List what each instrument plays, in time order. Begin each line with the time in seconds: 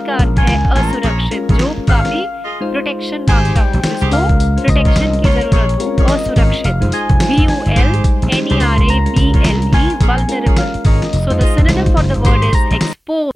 Already playing: synth keys G#3 C#4 F4 A#4, soft synth lead F5
0.08 synth keys G#3 C#4 F4 A#4
0.19 slap bass A#1, kick, closed hi-hat
0.36 horn section F4 A#4 C#5, soft synth lead G#5, kick, closed hi-hat
0.47 slap bass C#2, snare, closed hi-hat
0.65 kick
0.75 slap bass A1, synth keys G#3 C#4 F4 A#4, horn section F4 A#4 C#5, soft synth lead A#5, snare, closed hi-hat
0.93 closed hi-hat
1.03 slap bass A#1, horn section G#4 A#4 C#5, closed hi-hat
1.31 synth keys G#3 C#4 F4 A#4, closed hi-hat
1.49 slap bass A#1, horn section G#4 A#4 C#5, kick, closed hi-hat
1.59 snare, closed hi-hat
1.77 muted slap bass stroke
1.87 slap bass G#1, horn section G#4 A#4 C#5, soft synth lead F5, kick, open hi-hat
2.04 synth keys G#3 C#4 F4 A#4, snare, closed hi-hat
2.43 horn section F4 G#4 D#5
2.61 synth keys G#3 D#4 F4 C5
3.27 slap bass G#1, synth keys G#3 D#4 G4 C5, horn section G4 G#4 C5, soft synth lead G#5, kick, closed hi-hat, crash, tambourine
3.45 closed hi-hat
3.56 soft synth lead G5, kick, closed hi-hat, tambourine
3.73 slap bass A#1, closed hi-hat
3.83 synth keys G#3 D#4 G4 C5, muted slap bass stroke, snare, closed hi-hat, tambourine
4.01 slap bass C2, horn section G4 G#4 C5, closed hi-hat
4.11 slap bass C#2, synth keys G#3 C#4 F4 A#4, soft synth lead F5, open hi-hat, tambourine
4.29 kick, closed hi-hat
4.40 closed hi-hat, tambourine
4.57 synth keys G#3 C#4 F4 C5, closed hi-hat
4.68 slap bass C#2, soft synth lead D#5, kick, closed hi-hat, tambourine
4.85 horn section F4 A#4 C#5, kick, closed hi-hat
4.96 slap bass C2, snare, closed hi-hat, tambourine
5.13 closed hi-hat
5.24 slap bass C#2, horn section F4 A#4 C#5, soft synth lead C#5, kick, snare, open hi-hat
5.41 closed hi-hat
5.52 slap bass A#1, horn section G#4 A#4 C#5, soft synth lead C#5, kick, closed hi-hat, tambourine
5.69 closed hi-hat
5.79 synth keys G#3 C4 F4 A#4, closed hi-hat, tambourine
5.86 synth keys C#4
5.97 horn section G#4 A#4 C#5, muted slap bass stroke, kick, closed hi-hat
6.08 soft synth lead D#5, snare, closed hi-hat, tambourine
6.26 muted slap bass stroke, closed hi-hat
6.36 slap bass G#1, horn section G#4 A#4 C#5, kick, open hi-hat, tambourine
6.54 closed hi-hat
6.64 slap bass F1, soft synth lead F5, closed hi-hat, tambourine
6.81 slap bass F1, synth keys G#3 D#4 F4 C5, closed hi-hat
6.92 horn section F4 G#4 D#5, soft synth lead G#5, closed hi-hat, tambourine
7.09 slap bass F1, kick, closed hi-hat
7.20 synth keys G#3 D#4 F4 C5, snare, closed hi-hat, tambourine
7.38 slap bass F2, kick, closed hi-hat
7.48 soft synth lead G#5, snare, open hi-hat
7.66 slap bass G1, closed hi-hat
7.76 slap bass G#1, synth keys G3 G#3 D#4 C5, horn section G4 G#4 C5, kick, closed hi-hat, tambourine
7.94 closed hi-hat
8.04 kick, closed hi-hat, tambourine
8.22 slap bass A#1, closed hi-hat
8.32 synth keys G#3 D#4 G4 C5, muted slap bass stroke, snare, closed hi-hat, tambourine
8.50 slap bass C2, horn section G4 G#4 C5, closed hi-hat
8.60 slap bass C#2, synth keys G#3 C#4 F4 A#4, soft synth lead C6, open hi-hat, tambourine
8.78 kick, closed hi-hat
8.89 soft synth lead A#5, closed hi-hat, tambourine
9.05 synth keys G#3 C#4 F4 A#4, closed hi-hat
9.16 slap bass C#2, kick, closed hi-hat, tambourine
9.34 horn section F4 A#4 C#5, kick, closed hi-hat
9.44 slap bass C2, snare, closed hi-hat, tambourine
9.62 closed hi-hat
9.72 slap bass C#2, horn section F4 A#4 C#5, soft synth lead G#5, kick, snare, open hi-hat
9.90 closed hi-hat
10.00 slap bass A#1, horn section G#4 A#4 C#5, kick, closed hi-hat, tambourine
10.18 closed hi-hat
10.28 synth keys G#3 C#4 F4 A#4, closed hi-hat, tambourine
10.46 horn section G#4 A#4 C#5, muted slap bass stroke, kick, closed hi-hat
10.56 soft synth lead F5, snare, closed hi-hat, tambourine
10.74 muted slap bass stroke, closed hi-hat
10.84 slap bass G#1, horn section G#4 A#4 C#5, soft synth lead D#5, kick, open hi-hat, tambourine
11.02 snare, closed hi-hat
11.13 slap bass F1, closed hi-hat, tambourine
11.30 slap bass F2, synth keys G#3 D#4 F4 C5, closed hi-hat
11.40 horn section F4 G#4 D#5, kick, closed hi-hat, tambourine
11.58 slap bass F2, kick, closed hi-hat
11.68 slap bass C2, synth keys G#3 D#4 F4 C5, snare, closed hi-hat, tambourine
11.86 kick, closed hi-hat
11.97 slap bass F#1, snare, open hi-hat
12.14 slap bass G1, closed hi-hat
12.24 slap bass G#1, synth keys G#3 D#4 G4 C5, horn section G4 G#4 C5, soft synth lead C6, kick, closed hi-hat, tambourine
12.42 closed hi-hat
12.53 soft synth lead A#5, kick, closed hi-hat, tambourine
12.71 slap bass A#1, closed hi-hat
12.80 synth keys G#3 D#4 G4 D#5, snare, closed hi-hat, tambourine